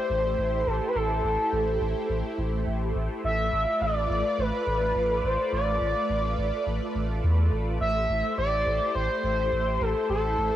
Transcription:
0.00 10.56 A3 medium
0.00 3.20 E4 medium
0.00 3.20 G4 medium
0.00 0.68 C5 loud
0.00 3.20 C5 medium
0.10 0.35 A1 loud
0.38 0.64 A1 medium
0.67 0.80 A1 loud
0.67 0.88 A4 medium
0.89 0.97 B4 medium
0.95 1.21 A1 loud
0.95 2.10 A4 medium
1.24 1.37 A1 medium
1.53 1.78 A1 medium
1.81 1.94 A1 loud
2.10 2.22 A1 loud
2.38 2.64 A1 loud
2.67 2.92 A1 medium
2.95 3.08 A1 loud
3.24 3.50 A1 loud
3.24 7.77 F4 medium
3.24 7.77 B4 medium
3.24 7.77 D5 medium
3.24 3.83 E5 loud
3.53 3.65 A1 medium
3.81 4.07 A1 medium
3.81 4.41 D5 loud
4.10 4.22 A1 loud
4.38 4.51 A1 loud
4.38 5.26 B4 loud
4.67 4.92 A1 loud
4.95 5.21 A1 medium
5.24 5.37 A1 loud
5.24 5.53 C5 medium
5.53 5.78 A1 loud
5.53 6.63 D5 loud
5.81 5.94 A1 medium
6.10 6.35 A1 medium
6.38 6.51 A1 loud
6.67 6.79 A1 loud
6.95 7.21 A1 loud
7.24 7.49 E2 loud
7.52 7.78 A1 loud
7.81 8.06 A1 loud
7.81 10.56 E4 medium
7.81 10.56 G4 medium
7.81 10.56 C5 medium
7.81 8.34 E5 loud
8.10 8.22 A1 medium
8.38 8.64 A1 medium
8.38 8.91 D5 loud
8.67 8.79 A1 loud
8.95 9.08 A1 loud
8.95 9.83 C5 loud
9.24 9.49 A1 loud
9.53 9.78 A1 medium
9.81 9.94 A1 loud
9.81 10.09 A4 medium
10.10 10.35 A1 loud
10.10 10.56 A4 medium
10.38 10.51 A1 medium

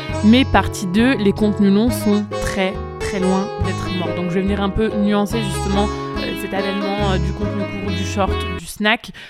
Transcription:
0.00 0.12 D#4 medium
0.00 0.36 E4 soft
0.00 0.36 F#4 soft
0.00 0.37 A4 soft
0.08 0.67 F#2 medium
0.08 0.96 C#3 medium
0.08 1.41 E4 medium
0.54 1.25 E4 soft
0.54 1.25 F#4 soft
0.54 1.26 A4 soft
0.98 1.56 F#2 medium
0.98 1.84 C#3 soft
1.41 1.77 E4 soft
1.41 1.78 F#4 soft
1.41 1.78 A4 soft
1.87 2.44 G#2 medium
1.87 2.72 G#3 medium
1.87 1.94 D#4 medium
1.95 2.00 E4 medium
2.00 2.11 D#4 medium
2.12 2.17 F#4 medium
2.31 3.01 F#4 soft
2.31 2.99 F#4 medium
2.31 3.01 G#4 soft
2.31 3.01 C5 soft
2.74 3.31 D#2 medium
2.74 3.59 D#3 soft
3.01 3.19 A4 medium
3.19 3.88 F#4 soft
3.19 3.88 G#4 soft
3.19 3.64 G#4 medium
3.19 3.88 C5 soft
3.60 4.16 G#2 medium
3.60 4.45 D#3 medium
3.60 3.85 F#4 medium
3.85 4.06 E4 medium
4.05 4.86 D#4 medium
4.05 4.73 F#4 soft
4.05 4.73 G#4 soft
4.05 4.73 C5 soft
4.46 5.01 D#2 medium
4.46 5.29 D#3 soft
4.90 5.23 F#4 soft
4.90 5.24 G#4 soft
4.90 5.24 C5 soft
5.30 5.85 C#2 medium
5.30 6.12 C#3 medium
5.30 5.52 E4 medium
5.54 5.67 G#4 medium
5.68 5.74 G#4 medium
5.73 6.39 C#4 soft
5.73 6.40 E4 soft
5.73 6.17 F#4 medium
5.73 6.40 G#4 soft
6.14 6.69 G#1 medium
6.14 6.96 G#3 medium
6.14 6.58 E4 medium
6.55 7.24 C#4 soft
6.55 6.79 C#4 medium
6.55 7.24 E4 soft
6.55 7.24 G#4 soft
6.81 7.01 D#4 medium
6.98 7.26 C#2 medium
6.98 7.81 G#3 medium
6.98 7.87 E4 medium
7.41 7.80 G#2 medium
7.41 8.10 E3 soft
7.41 8.10 C#4 soft
7.41 7.49 D#4 medium
7.41 8.10 G#4 soft
7.50 7.56 C#4 soft
7.59 7.87 D#4 medium
7.83 8.23 F#2 medium
7.83 8.59 G#3 soft
7.88 8.26 E4 medium
8.27 8.59 E2 medium
8.27 8.59 C#4 soft
8.27 8.59 E4 soft
8.27 8.59 G#4 soft
8.31 8.59 F#4 medium

